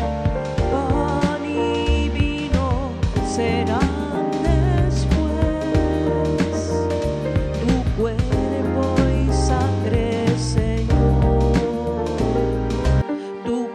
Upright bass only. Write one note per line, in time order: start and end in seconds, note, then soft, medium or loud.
0.00 0.55 D2 medium
0.58 1.19 D#2 loud
1.22 1.84 F2 medium
1.87 2.49 D2 medium
2.52 3.13 E2 medium
3.16 3.78 F2 loud
3.81 4.42 D#2 medium
4.46 5.07 C2 loud
5.10 5.71 D2 loud
5.75 6.36 D#2 loud
6.39 7.00 F2 medium
7.03 7.65 D2 medium
7.67 8.29 A#1 loud
8.32 8.94 F2 loud
8.97 9.61 C2 medium
9.61 10.22 G2 medium
10.26 10.87 B1 medium
10.90 11.52 C2 loud
11.55 12.16 D#2 medium
12.19 12.81 A#1 loud
12.84 13.02 C2 medium